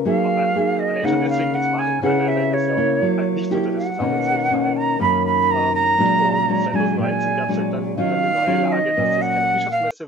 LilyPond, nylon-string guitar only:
\new Staff \with { instrumentName = "Nylon-string guitar" } { \time 4/4 \key ees \minor \tempo 4 = 121 << { <bes ees' aes'>4 <bes ees' aes'>4 <bes ees' aes'>2 | <ces' fes' aes'>4. <bes fes'>4. <bes fes' g'>8 r8 | <dis ais cis'>4 <dis ais cis'>4 <dis ais cis'>2 | <fis aes d'>4 <fis aes d'>8 <fis aes d'>4. <fis aes d'>4 |
<ges des' f'>8 r8 <ges des' f'>8 r8 <ges des'>4. r8 | } \\ { ges2 des2 | des2 ges2 | b,2 fis,2 | bes,2 bes,2 |
ees2 bes,2 | } >> }